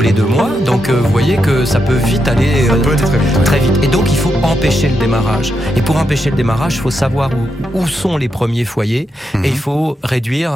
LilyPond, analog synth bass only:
\new Staff \with { instrumentName = "Analog synth bass" } { \clef bass \time 4/4 \key g \dorian \tempo 4 = 91 g,8 bes8 g8 g,8 g,8 g,8 bes,8 g,8 | bes8 g8 g,8 g,8 g,8 bes,8 g,8 bes8 | g8 g,8 g,8 g,8 bes,8 g,8 bes8 g8 | g,8 g,8 g,8 bes,8 g,8 bes8 g8 g,8 | }